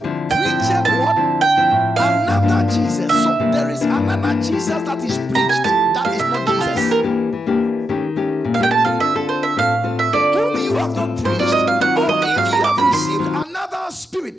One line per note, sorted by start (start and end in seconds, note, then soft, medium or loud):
0.04 0.57 D3 medium
0.04 0.30 F3 medium
0.04 0.30 C4 medium
0.04 0.30 E4 medium
0.31 0.85 G5 medium
0.45 0.82 F3 medium
0.45 0.83 C4 medium
0.45 0.83 E4 medium
0.60 1.13 A2 medium
0.85 1.04 F3 medium
0.85 1.04 C4 medium
0.85 1.04 E4 medium
0.85 1.41 A5 loud
1.16 1.69 D3 medium
1.16 1.42 F3 soft
1.16 1.42 C4 medium
1.16 1.43 E4 medium
1.41 1.96 G5 loud
1.57 1.95 F3 medium
1.57 1.95 C4 medium
1.57 1.95 E4 medium
1.71 2.24 A2 medium
1.96 2.15 F3 medium
1.96 2.16 C4 medium
1.96 2.16 E4 medium
1.96 3.13 F5 medium
2.27 2.80 G2 medium
2.27 2.36 F3 medium
2.27 2.36 A#3 medium
2.27 2.36 D4 medium
2.42 2.65 F3 medium
2.42 2.66 A#3 medium
2.42 2.66 D4 medium
2.68 3.06 F3 medium
2.68 3.06 A#3 medium
2.68 3.07 D4 medium
2.84 3.37 D3 medium
3.09 3.28 F3 medium
3.09 3.28 A#3 soft
3.09 3.28 D4 medium
3.09 4.19 E5 medium
3.40 3.93 C3 medium
3.40 3.66 E3 soft
3.40 3.66 A#3 medium
3.40 3.66 D4 medium
3.81 4.19 E3 medium
3.81 4.19 A#3 medium
3.81 4.19 D4 medium
3.96 4.49 G2 medium
4.23 4.49 E3 medium
4.23 4.49 A#3 medium
4.23 4.49 D4 medium
4.52 5.05 F3 medium
4.52 4.61 A3 soft
4.52 4.61 E4 medium
4.52 4.62 G4 medium
4.67 5.04 A3 medium
4.67 5.04 E4 medium
4.67 5.04 G4 medium
5.08 5.61 C3 medium
5.08 5.25 A3 medium
5.08 5.25 E4 medium
5.08 5.25 G4 medium
5.35 5.52 A3 soft
5.35 5.52 E4 medium
5.35 5.52 G4 medium
5.35 5.49 A#5 loud
5.49 5.63 G#5 medium
5.64 6.17 F3 medium
5.64 5.90 A3 medium
5.64 5.91 E4 soft
5.64 5.91 G4 medium
5.64 6.03 A5 medium
6.05 6.43 A3 medium
6.05 6.43 E4 medium
6.05 6.43 G4 medium
6.05 6.19 F5 medium
6.19 6.73 C3 medium
6.19 6.33 E5 medium
6.34 6.46 C5 medium
6.47 6.73 A3 medium
6.47 6.73 E4 medium
6.47 6.74 G4 medium
6.47 6.61 A4 medium
6.61 6.75 F4 medium
6.75 7.29 E3 medium
6.75 6.99 A#3 medium
6.75 7.00 D4 medium
6.75 7.00 G4 medium
6.75 6.90 G4 medium
6.91 6.99 A#4 medium
7.03 7.30 A#3 medium
7.03 7.30 D4 medium
7.03 7.30 G4 medium
7.33 7.86 E3 medium
7.46 7.84 A#3 medium
7.46 7.84 D4 medium
7.46 7.84 G4 medium
7.89 8.42 D#3 medium
7.89 8.05 A3 medium
7.89 8.05 C#4 soft
7.89 8.05 G4 medium
8.16 8.54 A3 medium
8.16 8.54 C#4 medium
8.16 8.54 G4 medium
8.44 8.98 A#2 medium
8.54 8.63 F5 medium
8.59 8.82 A3 medium
8.59 8.83 C#4 medium
8.59 8.83 G4 medium
8.59 8.70 G5 medium
8.71 8.84 A5 loud
8.84 9.14 C4 medium
8.84 9.14 F4 medium
8.84 9.14 A4 medium
8.84 8.99 F5 medium
9.00 9.54 D3 medium
9.00 9.14 E5 medium
9.15 9.52 C4 medium
9.15 9.52 F4 medium
9.15 9.53 A4 medium
9.15 9.28 A4 medium
9.29 9.42 C5 medium
9.43 9.56 E5 medium
9.56 10.10 A2 medium
9.56 9.73 C4 medium
9.56 9.73 F4 soft
9.56 9.73 A4 medium
9.56 9.97 F5 medium
9.83 10.08 C4 medium
9.83 10.08 F4 soft
9.83 10.08 A4 medium
9.99 10.12 E5 medium
10.13 10.66 D3 medium
10.13 10.39 C4 soft
10.13 10.39 F4 medium
10.13 10.40 A4 medium
10.13 10.65 D5 medium
10.54 10.92 C4 medium
10.54 10.92 F4 medium
10.54 10.92 A4 medium
10.69 11.22 A2 medium
10.96 11.22 C4 medium
10.96 11.22 F4 medium
10.96 11.23 A4 medium
11.24 11.78 G#2 medium
11.24 11.33 F#3 medium
11.24 11.33 C4 medium
11.24 11.33 F4 medium
11.24 11.39 C5 medium
11.39 11.77 F#3 medium
11.39 11.77 C4 medium
11.39 11.77 F4 medium
11.39 11.52 D5 medium
11.52 11.66 D#5 medium
11.68 11.81 F5 medium
11.80 12.34 D#3 medium
11.80 12.04 F#3 medium
11.80 12.04 C4 medium
11.80 12.04 F4 medium
11.80 11.95 F#5 loud
11.97 12.09 A#4 medium
12.07 12.24 F#3 medium
12.07 12.25 C4 medium
12.07 12.25 F4 medium
12.07 12.22 D#5 medium
12.22 12.36 F#5 medium
12.36 12.89 G#2 medium
12.36 12.63 F#3 medium
12.36 12.63 C4 medium
12.36 12.63 F4 medium
12.36 12.51 F5 medium
12.53 12.64 A#5 medium
12.64 12.78 D6 medium
12.77 13.15 F#3 medium
12.77 13.16 C4 medium
12.77 13.16 F4 medium
12.77 12.92 B5 medium
12.92 13.43 D#3 medium
12.92 13.43 C6 medium
13.19 13.43 F#3 medium
13.19 13.43 C4 medium
13.19 13.43 F4 medium